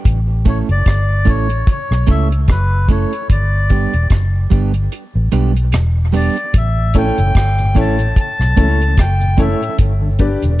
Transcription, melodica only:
0.49 0.58 C#5 medium
0.71 1.30 D5 loud
1.29 1.69 C#5 medium
1.71 2.11 C#5 medium
2.11 2.28 E5 loud
2.51 2.88 B4 medium
2.91 3.28 C#5 medium
3.32 4.08 D5 medium
6.16 6.56 D5 medium
6.57 6.97 E5 medium
6.98 7.80 G5 medium
7.80 8.19 A5 medium
8.20 9.02 A5 loud
9.00 9.41 G5 medium
9.41 9.77 E5 medium

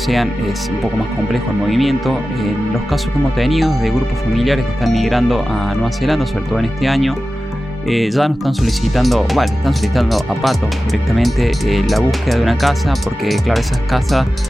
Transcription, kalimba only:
0.07 0.41 D3 medium
0.42 0.59 G3 medium
0.77 1.12 G4 medium
1.13 1.47 D3 medium
1.48 1.66 G3 medium
1.84 2.18 G4 medium
2.19 2.54 D3 medium
2.55 2.72 G3 medium
2.91 3.25 G4 medium
3.26 3.60 D3 medium
3.62 3.79 G3 medium
3.97 4.31 G4 medium
4.33 4.67 D3 medium
4.68 4.85 G3 medium
5.04 5.38 G4 medium
5.39 5.73 D3 medium
5.74 5.92 G3 medium
6.10 6.44 G4 medium
6.46 6.80 D3 medium
6.81 6.98 G3 medium
7.17 7.51 G4 medium
7.52 7.86 D3 medium
7.88 8.05 G3 medium
8.23 8.39 D4 medium
8.41 8.57 G3 loud
8.58 8.76 G3 medium
8.94 9.28 G4 medium
9.30 9.64 D3 medium
9.65 9.82 G3 medium
10.01 10.35 G4 medium
10.36 10.70 D3 medium
10.72 10.89 G3 medium
11.07 11.41 G4 medium
11.43 11.77 D3 medium
11.78 11.95 G3 medium
12.14 12.48 G4 medium
12.49 12.83 D3 medium
12.85 13.02 G3 medium
13.20 13.54 G4 medium
13.56 13.72 D3 medium
13.91 14.08 G4 medium
14.09 14.25 G3 loud
14.27 14.48 G4 medium

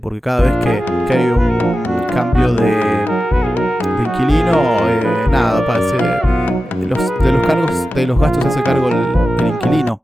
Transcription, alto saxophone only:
0.42 0.64 D4 medium
0.66 0.74 F4 medium
0.72 0.81 F#4 medium
0.79 1.16 F4 medium
1.14 1.40 F#4 medium
1.38 1.53 F4 medium
1.51 1.79 F#4 medium
1.77 1.90 F4 medium
1.88 2.13 D4 medium
2.13 2.36 D4 medium
2.37 2.47 D#4 medium
2.61 3.05 D#4 medium
3.09 3.33 F#4 medium
3.33 3.48 F#4 medium
3.47 3.60 F4 medium
3.59 3.84 F#4 medium
3.82 4.07 D#4 medium
4.07 4.31 D#4 medium
4.30 4.54 F4 medium
4.54 5.03 F4 medium
5.04 5.30 G#4 medium
5.28 5.46 F4 medium
5.45 5.53 B4 medium
5.52 6.01 A#4 medium
5.99 6.26 D5 medium
6.24 6.48 B3 medium
6.97 7.10 F#4 medium
7.08 7.22 G#4 medium
7.21 7.94 F4 medium

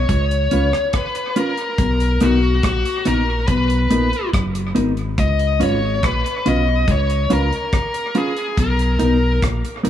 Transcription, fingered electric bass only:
0.10 0.47 C#2 loud
0.53 0.71 C#2 medium
1.79 2.16 B1 loud
2.22 2.59 B1 medium
2.64 2.83 A#1 medium
3.07 3.44 A#1 medium
3.49 3.86 B1 loud
3.92 4.11 A#1 medium
4.34 4.71 F#1 medium
4.77 5.14 G#1 medium
5.19 5.63 C#2 loud
5.62 5.99 G#1 medium
6.04 6.22 A#1 medium
6.47 6.84 B1 medium
6.89 7.26 C#2 loud
7.31 7.50 C#2 medium
8.58 8.96 B1 loud
9.01 9.38 B1 medium
9.43 9.62 A#1 medium
9.87 9.90 A#1 medium

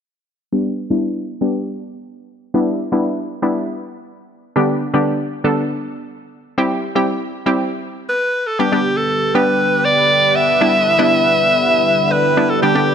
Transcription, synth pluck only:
0.53 0.80 G3 medium
0.53 0.80 B3 medium
0.53 0.80 D4 medium
0.53 0.80 G4 medium
0.90 1.27 G3 medium
0.90 1.27 B3 medium
0.90 1.27 D4 medium
0.90 1.27 E4 medium
1.41 2.14 G3 medium
1.41 2.14 B3 medium
1.41 2.14 D4 medium
1.41 2.14 G4 medium
2.54 2.82 G3 medium
2.54 2.82 B3 medium
2.54 2.82 D4 medium
2.54 2.82 E4 medium
2.92 3.28 G3 medium
2.92 3.29 B3 medium
2.92 3.29 D4 medium
2.92 3.29 E4 medium
3.42 4.15 G3 medium
3.42 4.15 B3 medium
3.42 4.15 D4 medium
3.42 4.15 E4 medium
4.56 4.83 D3 medium
4.56 4.83 G3 medium
4.56 4.83 B3 medium
4.56 4.83 D4 medium
4.56 4.83 G4 medium
4.94 5.30 D3 medium
4.94 5.30 G3 medium
4.94 5.30 B3 medium
4.94 5.30 D4 medium
4.94 5.30 G4 medium
5.44 6.17 D3 medium
5.44 6.17 G3 medium
5.44 6.17 B3 medium
5.44 6.17 D4 medium
5.44 6.17 A4 medium
6.58 6.85 G3 medium
6.58 6.85 C4 medium
6.58 6.85 E4 medium
6.58 6.85 G4 medium
6.95 7.32 G3 medium
6.95 7.32 C4 medium
6.95 7.32 E4 medium
6.95 7.32 G4 medium
7.46 8.19 G3 medium
7.46 8.19 C4 medium
7.46 8.19 E4 medium
7.46 8.19 G4 medium
8.59 8.68 G3 medium
8.59 8.69 B3 medium
8.59 8.69 D4 medium
8.59 8.69 G4 medium
8.72 9.17 G3 medium
8.72 9.18 B3 medium
8.72 9.18 D4 medium
8.72 9.18 G4 medium
9.35 10.08 G3 medium
9.35 10.08 B3 medium
9.35 10.08 D4 medium
9.35 10.08 G4 medium
10.61 10.88 G3 medium
10.61 10.88 B3 medium
10.61 10.88 D4 medium
10.61 10.89 E4 medium
10.99 11.71 G3 medium
10.99 11.72 B3 medium
10.99 11.72 D4 medium
10.99 11.72 E4 loud
12.37 12.56 G3 medium
12.37 12.56 B3 medium
12.37 12.56 D4 medium
12.37 12.56 E4 medium
12.62 12.72 D3 medium
12.62 12.72 G3 medium
12.62 12.72 B3 medium
12.62 12.72 D4 medium
12.62 12.72 G4 medium
12.75 12.94 D3 medium
12.75 12.94 G3 medium
12.75 12.94 B3 medium
12.75 12.94 D4 medium
12.75 12.94 G4 medium

